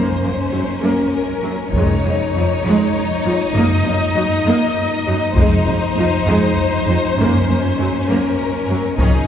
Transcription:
Already playing: F#1 A#3 C#4 C5
0.22 F#2 A#3
0.53 F#2 F#3
0.82 F#2 A#3 A#4
1.43 F#2 F#3
1.73 F1 F2 G#3 D#4 C#5, taiko
2.05 F2 G#3
2.34 F2 F3
2.64 F2 G#3
3.24 F2 F3
3.55 F#1 F#2 A#3 D#5
3.84 F#2 A#3
4.15 F#2 F#3
4.45 F#2 A#3
5.07 F#2 F#3
5.36 F1 F2 G#3 D#4 C5, taiko
5.67 F2 G#3
5.97 F2 F3
6.26 F2 G#3
6.87 F2 F3
7.17 F#1 F#2 A#3 C#4
7.48 F#2 A#3
7.78 F#2 F#3
8.08 F#2 A#3 A#4
8.68 F#2 F#3
8.99 F1 F2 C#4 D#4 G#4, taiko

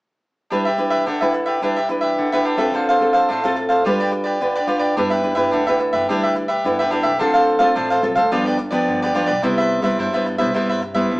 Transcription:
0.50 G3 D4 E4 G4 B4 E5
0.65 G4 B4 E5
0.78 D4 E4 B4
0.90 G4 B4 E5
1.06 D3 D4 G4 B4 E5
1.21 D4 E4 G4 B4 E5
1.34 muted cavaquinho stroke
1.46 G4 B4 E5
1.62 G3 D4 E4 G4 B4 E5
1.76 G4 B4 E5
1.89 D4 E4 B4, muted cavaquinho stroke
2.01 G4 B4 E5
2.18 D3
2.32 D4 E4 G4 B4 E5
2.45 D4 G4 B4 E5
2.57 C4 F4 G4 A4 B4 E5
2.74 D3 D4 A4 C5 F5
2.89 A4 C5 F5
3.00 C4 F4 A4
3.13 A4 C5 F5
3.29 A2 D4 A4 C5 F5
3.44 C4 F4 A4 C5 F5
3.56 muted cavaquinho stroke
3.69 A4 C5 F5
3.85 G3 D4 F4 G4 B4 D5
4.00 G4 B4 D5
4.12 muted cavaquinho stroke
4.24 G4 B4 D5
4.41 D3 D4 F4 B4
4.55 G4 B4 D5
4.67 D4 F4 G4 B4 D5
4.79 G4 B4 D5
4.97 G1 G3 D4 E4 G4 B4 E5
5.10 G4 B4 E5
5.23 D4 E4 B4
5.35 G1 D4 E4 G4 B4 E5
5.51 D2 D3 D4 G4 B4 E5
5.67 D4 E4 G4 B4 E5
5.80 muted cavaquinho stroke
5.93 G1 G4 B4 E5
6.09 D2 G3 D4 E4 G4 B4 E5
6.23 G4 B4 E5
6.36 muted cavaquinho stroke
6.48 G4 B4 E5
6.64 G1 D3 D4 E4 B4
6.79 G4 B4 E5
6.90 D4 E4 G4 B4 E5
7.03 C2 G4 B4 E5
7.19 D2 D3 C4 D4 F4 A4 C5 F5
7.34 A4 C5 F5
7.59 D2 C4 F4 A4 C5 F5
7.75 A1 A2 D4 A4 C5 F5
7.90 A4 C5 F5
8.02 C4 F4 A4, muted cavaquinho stroke
8.15 D2 A4 C5 F5
8.32 G1 G2 F3 B3 D4 F4 G4 B4 D5
8.46 G4 B4 D5
8.58 muted cavaquinho stroke
8.71 F3 B3 D4 G4 B4 D5
8.88 G1 D3
9.02 G4 B4 D5
9.14 F3 B3 D4 F4 G4 B4 D5
9.26 B1 G4 B4 D5
9.42 C2 C3 G3 B3 E4 B4 C5 E5
9.58 B4 C5 E5
9.82 C2 G3 B3 E4 B4 C5 E5
9.98 G2 E4 B4 C5 E5
10.13 G3 B3 E4 B4 C5 E5
10.26 muted cavaquinho stroke
10.38 C2 G3 B3 E4 B4 C5 E5
10.54 G2 C3 G3 B3 E4 B4 C5 E5
10.69 B4 C5 E5
10.82 muted cavaquinho stroke
10.94 G3 B3 E4 B4 C5 E5
11.11 C2 G2

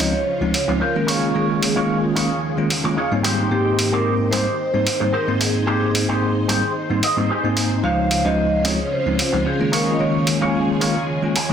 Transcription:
Already playing: C#3 C#4 F4 C6
0.00 C#2 F3 G#3 C4 C#4 D#4 F4 C5 C#5, open hi-hat
0.41 C#2 F3 G#3 C4 D#4, muted clean electric guitar stroke
0.53 C#5, muted clean electric guitar stroke, open hi-hat
0.68 C#2 F3 G#3 C4 D#4, muted clean electric guitar stroke
0.80 C#4 F4 A#4 C5
0.95 D#3 G#3 A#3 C#4 F4
1.07 D#3 D#4 F4 G#4 C#5, open hi-hat
1.35 D#3 G#3 A#3 C#4 F4 G#4
1.63 open hi-hat
1.76 D#3 G#3 A#3 C#4 D#4 F4 G#4 C#5
2.15 D#3 G#3 A#3 C#4 D#4 F4 G#4 C#5, open hi-hat
2.57 D#3 G#3 A#3 C#4 F4, muted clean electric guitar stroke
2.70 muted clean electric guitar stroke, open hi-hat
2.84 D#3 G#3 A#3 C#4 F4, muted clean electric guitar stroke
2.96 D#4 F4 G#4 C#5
3.11 G#2 G3 A#3 C4 D#4
3.23 D#4 G4 G#4 C5 G5, open hi-hat
3.51 G#2 A#3 C4 D#4 G4
3.79 open hi-hat
3.92 G#2 A#3 C4 D#4 G4 G#4 A#4 C5
4.31 G#2 G3 A#3 C4 D#4 G4 G#4 C5, open hi-hat
4.74 G#2 G3 A#3 C4 D#4, muted clean electric guitar stroke
4.85 C5, muted clean electric guitar stroke, open hi-hat
5.00 G#2 G3 A#3 C4 D#4, muted clean electric guitar stroke
5.13 G4 G#4 A#4 C5
5.27 G#2 A#3 C4 D#4
5.40 G#4, muted clean electric guitar stroke, open hi-hat
5.66 G#2 A#3 C4 D#4 G4 G#4 C5
5.95 open hi-hat
6.09 G#2 A#3 C4 D#4 G4 G#4 C5
6.48 G#2 G3 A#3 C4 D#4 G4 G#4 C5, open hi-hat
6.90 G#2 G3 A#3 C4 D#4, muted clean electric guitar stroke
7.03 D#5, muted clean electric guitar stroke, open hi-hat
7.17 G#2 G3 A#3 C4 D#4, muted clean electric guitar stroke
7.30 G4 G#4 C5 G#5
7.44 G#2 A#3 C4 D#4
7.56 muted clean electric guitar stroke, open hi-hat
7.83 C#2 C#3 F3 G#3 C#4 D#4 F4 C5 F5
8.11 open hi-hat
8.17 F5
8.25 C#2 F3 G#3 C#4 D#4 F4 C5 D#5
8.64 C#2 F3 G#3 C4 C#4 D#4 F4 G#4 C#5, open hi-hat
8.92 C5
9.06 C#2 F3 G#3 C4 D#4, muted clean electric guitar stroke
9.18 muted clean electric guitar stroke, open hi-hat
9.32 C#2 F3 G#3 C4 D#4, muted clean electric guitar stroke
9.45 C#4 F4 G#4 C5
9.60 D#3 G#3 A#3 C#4 F4
9.72 D#3 D#4 F4 G#4 A#4 C#5, open hi-hat
9.93 D#5
9.99 D#3 G#3 A#3 C#4 F4 C#5
10.27 open hi-hat
10.41 D#3 G#3 A#3 C#4 D#4 F4 G#4 C#5
10.80 D#3 G#3 A#3 C#4 D#4 F4 G#4 C#5, open hi-hat
11.22 D#3 G#3 A#3 C#4 F4, muted clean electric guitar stroke
11.35 G#5, muted clean electric guitar stroke, open hi-hat
11.49 D#3 G#3, muted clean electric guitar stroke

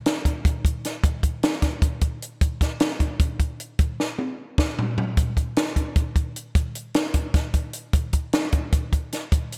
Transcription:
0.06 snare, closed hi-hat
0.25 kick, closed hi-hat
0.45 kick, closed hi-hat
0.65 kick, closed hi-hat
0.85 snare, closed hi-hat
1.03 kick, closed hi-hat
1.23 kick, closed hi-hat
1.43 snare, closed hi-hat
1.62 kick, snare, closed hi-hat
1.82 kick, closed hi-hat
2.01 kick, closed hi-hat
2.22 closed hi-hat
2.41 kick, closed hi-hat
2.61 kick, snare, closed hi-hat
2.80 snare, closed hi-hat
3.00 kick, closed hi-hat
3.20 kick, closed hi-hat
3.40 kick, closed hi-hat
3.60 closed hi-hat
3.79 kick, closed hi-hat
4.00 snare
4.19 high tom
4.58 kick, snare
4.79 floor tom
4.98 floor tom
5.17 kick, closed hi-hat
5.37 kick, closed hi-hat
5.56 snare, closed hi-hat
5.76 kick, closed hi-hat
5.96 kick, closed hi-hat
6.16 kick, closed hi-hat
6.36 closed hi-hat
6.55 kick, closed hi-hat
6.75 closed hi-hat
6.94 snare, closed hi-hat
7.14 kick, closed hi-hat
7.34 kick, snare, closed hi-hat
7.54 kick, closed hi-hat
7.73 closed hi-hat
7.93 kick, closed hi-hat
8.13 kick, closed hi-hat
8.33 snare, closed hi-hat
8.52 kick, closed hi-hat
8.72 kick, closed hi-hat
8.93 kick, closed hi-hat
9.12 snare, closed hi-hat
9.32 kick, closed hi-hat
9.52 closed hi-hat

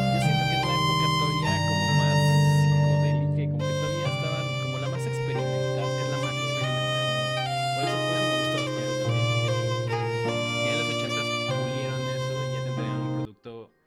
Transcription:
Already playing: C2 C3 C4 F5
0.22 D#3 G5
0.63 C6
1.44 G2 A#5
1.88 D3
2.29 A#3
2.71 D4
3.60 C5
4.05 C3 D5
4.85 C5
4.95 A#4
5.34 C4 D4 G4
5.38 C5
5.81 C5
6.23 D5
6.61 C3 D#5
7.37 G5
7.46 F5
7.82 D#4 F4 G#4
7.87 D#5
8.57 D5
8.66 C5
9.05 A#2 D5
9.48 C5
9.89 G#4 A#4
10.00 A#4
10.24 A#3 D4 F4
10.29 D5
11.08 D5
11.48 C3 C5
12.76 A#3 C4 D#4

